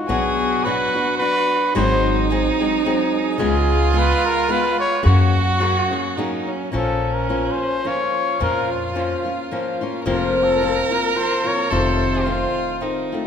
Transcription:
0.00 0.66 F#4 medium
0.08 0.82 B1 medium
0.08 0.65 B2 medium
0.08 0.65 F#3 medium
0.08 0.64 B3 medium
0.08 0.65 D4 medium
0.08 0.66 F#4 medium
0.08 0.67 G#4 medium
0.64 0.96 F#3 medium
0.64 0.95 B3 medium
0.64 0.95 D4 medium
0.64 1.75 F#4 medium
0.64 0.94 F#4 medium
0.64 1.18 B4 loud
0.95 1.20 B3 soft
0.95 1.20 D4 soft
0.95 1.21 F#4 soft
1.18 1.74 F#3 soft
1.18 1.75 B3 soft
1.18 1.75 D4 medium
1.18 1.75 F#4 medium
1.18 1.71 B4 loud
1.75 2.48 G#1 medium
1.75 2.31 G#2 medium
1.75 2.31 D#3 medium
1.75 2.29 F#3 medium
1.75 2.30 G#3 medium
1.75 2.31 C4 medium
1.75 3.42 D#4 loud
1.75 2.31 G#4 medium
1.75 2.28 C5 loud
2.30 2.60 F#3 soft
2.30 2.60 G#3 medium
2.30 2.59 C4 medium
2.30 2.59 G#4 medium
2.60 2.84 F#3 soft
2.60 2.85 G#3 soft
2.60 2.85 C4 soft
2.60 2.85 G#4 medium
2.85 3.39 F#3 medium
2.85 3.39 G#3 medium
2.85 3.39 C4 medium
2.85 3.40 G#4 medium
3.15 4.00 G#4 medium
3.38 4.12 C#2 medium
3.38 3.95 C#3 medium
3.38 3.93 G#3 medium
3.38 3.93 B3 medium
3.38 3.93 F4 medium
3.38 5.05 F4 loud
3.38 3.94 G#4 medium
3.93 4.48 G#3 medium
3.93 4.48 B3 medium
3.93 4.49 F4 medium
3.93 4.50 G#4 medium
3.98 4.27 B4 loud
4.26 4.53 A#4 medium
4.48 5.02 G#3 medium
4.48 5.03 B3 medium
4.48 5.03 F4 medium
4.48 5.02 G#4 medium
4.48 4.79 B4 loud
4.80 5.04 C#5 loud
5.03 5.78 F#2 medium
5.03 5.59 F#3 medium
5.03 5.60 A#3 medium
5.03 5.61 C#4 medium
5.03 6.19 F#4 medium
5.03 6.45 F#4 medium
5.03 5.60 G#4 medium
5.60 5.91 F#3 medium
5.60 5.91 A#3 medium
5.60 5.91 C#4 medium
5.60 5.90 G#4 medium
5.91 6.17 A#3 soft
5.91 6.17 C#4 medium
5.91 6.17 G#4 soft
6.17 6.72 F#3 medium
6.17 6.72 A#3 medium
6.17 6.73 C#4 medium
6.17 6.50 D#4 medium
6.17 6.73 G#4 medium
6.48 6.73 C#4 medium
6.72 7.47 A#1 medium
6.72 7.29 A#2 medium
6.72 7.29 F3 medium
6.72 7.29 A#3 medium
6.72 7.29 C#4 medium
6.72 7.88 C#4 medium
6.72 7.30 F4 medium
6.76 7.15 A4 medium
7.14 7.53 A#4 medium
7.29 7.84 F3 soft
7.29 7.85 A#3 medium
7.29 7.85 C#4 medium
7.29 7.86 F4 medium
7.51 7.89 C5 medium
7.85 8.40 F3 medium
7.85 8.40 A#3 medium
7.85 8.39 C#4 soft
7.85 8.41 F4 soft
7.85 10.04 F4 medium
7.85 8.42 C#5 medium
8.40 9.13 F2 medium
8.40 8.96 A#2 medium
8.40 8.95 F3 medium
8.40 8.95 A#3 medium
8.40 8.94 C#4 medium
8.40 8.96 F4 medium
8.40 8.70 A#4 medium
8.73 9.48 F4 medium
8.95 9.26 F3 medium
8.95 9.25 A#3 medium
8.95 9.25 C#4 medium
8.95 9.23 F4 medium
9.25 9.50 A#3 soft
9.25 9.51 C#4 soft
9.25 9.51 F4 soft
9.51 9.82 F3 medium
9.51 9.82 A#3 medium
9.51 9.81 C#4 medium
9.51 9.80 F4 medium
9.81 10.05 A#3 soft
9.81 10.06 C#4 soft
9.81 10.05 F4 soft
10.04 10.78 F1 loud
10.04 10.61 F2 medium
10.04 10.61 C3 medium
10.04 10.61 F3 medium
10.04 10.61 A#3 medium
10.04 10.63 C4 medium
10.04 10.63 F4 medium
10.04 10.46 F4 medium
10.04 11.72 A#4 loud
10.44 10.80 A4 medium
10.61 10.91 F3 medium
10.61 10.90 A#3 medium
10.61 10.90 C4 medium
10.61 10.90 F4 medium
10.91 11.13 F3 soft
10.91 11.14 A#3 soft
10.91 11.14 C4 soft
10.91 11.15 F4 soft
10.91 11.18 A#4 medium
11.14 11.45 F3 soft
11.14 11.45 A#3 medium
11.14 11.44 C4 soft
11.14 11.43 F4 medium
11.14 11.49 C5 medium
11.44 11.72 F3 soft
11.44 11.72 A#3 soft
11.44 11.70 C4 soft
11.44 11.71 F4 soft
11.44 11.74 C#5 loud
11.71 12.44 F1 medium
11.71 12.27 F2 medium
11.71 12.27 C3 medium
11.71 12.24 D#3 medium
11.71 12.25 A3 medium
11.71 12.26 C4 medium
11.71 12.26 F4 medium
11.71 12.25 A4 medium
11.71 13.14 C5 medium
12.24 12.79 D#3 soft
12.24 12.80 A3 soft
12.24 12.80 C4 medium
12.24 12.83 F4 medium
12.24 12.82 F4 medium
12.81 13.13 D#3 medium
12.81 13.13 A3 soft
12.81 13.12 C4 medium
12.81 13.27 D#4 medium
12.81 13.11 F4 medium
13.12 13.27 D#3 soft
13.12 13.27 A3 soft
13.12 13.27 C4 soft
13.12 13.27 F4 soft

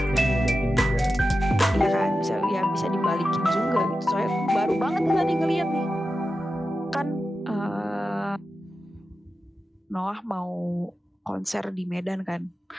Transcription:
0.00 0.18 G1 loud
0.00 1.77 D3 medium
0.00 1.75 G3 medium
0.00 1.78 G3 medium
0.00 1.78 B3 medium
0.00 1.76 G4 medium
0.00 1.78 G4 medium
0.00 1.78 B4 medium
0.00 1.80 D5 medium
0.00 0.14 D7 medium
0.17 0.50 B1 loud
0.17 0.55 E5 loud
0.17 0.47 E7 loud
0.17 closed hi-hat medium
0.48 0.77 G1 loud
0.48 0.56 D7 medium
0.48 closed hi-hat medium
0.78 1.11 G1 loud
0.78 1.17 B6 medium
0.78 cross-stick loud
0.78 clap medium
0.78 closed hi-hat medium
0.99 1.18 F#5 medium
0.99 closed hi-hat medium
1.04 closed hi-hat medium
1.10 1.19 F#1 loud
1.10 closed hi-hat medium
1.15 closed hi-hat medium
1.19 1.30 G1 loud
1.19 1.39 G5 medium
1.19 1.77 G6 medium
1.30 1.50 G1 loud
1.30 closed hi-hat medium
1.40 1.60 G5 loud
1.51 1.73 G2 loud
1.61 1.80 E5 medium
1.61 cross-stick loud
1.61 clap loud
1.61 closed hi-hat medium
1.71 1.81 B1 loud
1.76 4.62 E3 medium
1.76 4.64 E4 medium
1.81 5.07 E3 medium
1.81 5.07 G3 medium
1.81 5.07 B3 medium
1.81 5.07 G4 medium
1.81 4.66 G4 medium
1.81 2.20 D5 loud
1.81 1.98 G5 loud
1.86 4.67 B4 medium
2.01 2.40 A5 medium
2.43 2.60 B5 medium
2.63 3.02 B5 medium
3.04 3.21 C6 medium
3.25 3.43 D6 medium
3.46 3.84 E5 medium
3.46 3.75 E6 loud
3.76 3.85 C6 medium
4.07 4.46 B5 medium
4.28 4.47 F#5 medium
4.48 5.06 G5 medium
4.48 4.68 G5 medium
4.66 4.98 E3 medium
4.66 5.05 E4 soft
4.66 5.10 G4 soft
4.66 4.88 G5 medium
4.71 5.11 B4 medium
4.89 5.09 F#5 medium
4.99 9.76 E3 medium
5.06 9.15 E3 medium
5.06 9.15 G3 medium
5.06 9.15 B3 medium
5.06 9.83 E4 medium
5.06 9.15 G4 medium
5.06 6.29 G5 medium
5.13 9.86 G4 medium
5.20 9.90 B4 medium

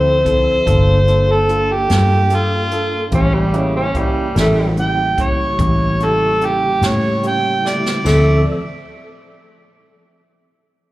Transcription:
0.00 0.63 D2 medium
0.00 0.65 F3 medium
0.00 0.16 C4 medium
0.00 0.65 C4 medium
0.00 0.16 E4 soft
0.00 0.16 F4 soft
0.00 0.17 A4 medium
0.00 0.65 A4 medium
0.00 1.32 C5 medium
0.00 0.65 E5 medium
0.24 0.56 C4 soft
0.24 0.56 E4 soft
0.24 0.57 F4 soft
0.24 0.57 A4 medium
0.24 kick medium
0.24 closed hi-hat medium
0.65 1.86 G1 medium
0.65 0.97 A#3 medium
0.65 3.11 A#3 medium
0.65 0.98 D4 medium
0.65 3.11 D4 medium
0.65 0.98 F4 medium
0.65 3.11 F4 medium
0.65 0.98 A4 medium
0.65 3.12 A4 medium
0.65 kick medium
0.65 closed hi-hat medium
1.06 1.38 A#3 medium
1.06 1.39 D4 soft
1.06 1.39 F4 soft
1.06 1.39 A4 medium
1.06 closed hi-hat medium
1.31 1.74 A4 medium
1.49 1.80 A#3 medium
1.49 1.80 D4 soft
1.49 1.80 F4 soft
1.49 1.81 A4 medium
1.49 closed hi-hat medium
1.72 2.36 G4 medium
1.89 3.09 G2 medium
1.89 2.20 A#3 medium
1.89 2.21 D4 soft
1.89 2.21 F4 medium
1.89 2.21 A4 medium
1.89 snare loud
1.89 closed hi-hat medium
2.30 2.62 A#3 medium
2.30 2.62 D4 soft
2.30 2.62 F4 soft
2.30 2.63 A4 medium
2.30 closed hi-hat medium
2.35 3.13 F4 medium
2.71 3.03 A#3 medium
2.71 3.03 D4 soft
2.71 3.03 F4 soft
2.71 3.04 A4 medium
2.71 closed hi-hat medium
3.12 4.32 A1 medium
3.12 8.02 C#3 medium
3.12 8.01 G3 medium
3.12 3.43 A#3 medium
3.12 3.43 C#4 medium
3.12 3.35 C#4 medium
3.12 3.44 E4 medium
3.12 8.01 E4 medium
3.12 3.44 G4 medium
3.12 8.02 G4 medium
3.12 kick medium
3.12 closed hi-hat medium
3.34 3.58 G3 medium
3.53 3.74 C#3 medium
3.53 3.85 A#3 medium
3.53 3.85 C#4 medium
3.53 3.85 E4 medium
3.53 3.85 G4 medium
3.53 closed hi-hat medium
3.76 3.99 C#4 medium
3.94 4.36 G3 medium
3.94 4.26 A#3 medium
3.94 4.26 C#4 medium
3.94 4.26 E4 medium
3.94 4.27 G4 medium
3.94 kick medium
3.94 closed hi-hat medium
4.35 5.55 A1 medium
4.35 4.67 C#4 medium
4.35 4.67 E4 medium
4.35 4.67 G4 medium
4.35 4.67 A#4 medium
4.35 snare medium
4.35 closed hi-hat medium
4.40 4.78 A3 medium
4.77 5.08 A#3 soft
4.77 5.08 C#4 soft
4.77 5.08 E4 soft
4.77 5.09 G4 medium
4.77 5.23 G5 medium
4.77 closed hi-hat medium
5.18 5.49 A#3 soft
5.18 5.49 C#4 soft
5.18 5.50 E4 soft
5.18 5.50 G4 soft
5.18 6.05 C#5 medium
5.18 kick medium
5.18 closed hi-hat medium
5.59 6.78 A1 medium
5.59 5.90 A#3 soft
5.59 5.90 C#4 soft
5.59 5.90 E4 soft
5.59 5.91 G4 medium
5.59 kick loud
5.59 closed hi-hat medium
5.99 6.31 A#3 soft
5.99 6.31 C#4 soft
5.99 6.31 E4 soft
5.99 6.31 G4 medium
5.99 closed hi-hat medium
6.04 6.47 A4 medium
6.41 6.72 A#3 medium
6.41 6.72 C#4 soft
6.41 6.72 E4 soft
6.41 6.73 G4 medium
6.41 closed hi-hat medium
6.45 6.88 G4 medium
6.81 8.01 A2 medium
6.81 7.12 A#3 soft
6.81 7.13 C#4 soft
6.81 7.13 E4 soft
6.81 7.13 G4 medium
6.81 snare loud
6.81 closed hi-hat medium
6.87 7.24 C#5 medium
7.23 7.54 A#3 soft
7.23 7.54 C#4 soft
7.23 7.54 E4 soft
7.23 7.54 G4 medium
7.23 closed hi-hat medium
7.27 7.69 G5 medium
7.63 7.95 A3 soft
7.63 7.94 A#3 soft
7.63 7.95 E4 soft
7.63 7.95 G4 soft
7.63 snare medium
7.68 8.06 D5 medium
7.86 snare medium
8.04 8.43 D2 medium
8.04 8.62 F3 medium
8.04 8.44 A3 medium
8.04 8.43 C4 medium
8.04 8.62 C4 medium
8.04 8.43 E4 medium
8.04 8.43 F4 medium
8.04 8.43 A4 medium
8.04 8.62 A4 medium
8.04 8.44 D5 medium
8.04 8.62 E5 medium
8.04 snare medium
8.04 floor tom medium
8.04 crash medium

